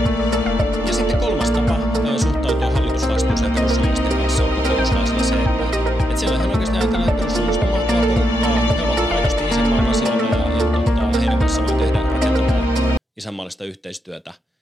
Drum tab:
SH |x-x-xxx---xxx-x-|x-x-xxx---xxx-x-|x-x-xxx---xxx-x-|x-x-xxx---xxx-x-|
BD |o---o---o---o---|o---o---o---o---|o---o---o---o---|o---o---o---o---|

SH |x-x-xxxx--xxx-x-|x-x-xxx---xxx-x-|
BD |o---o---o---o---|o---o---o---o---|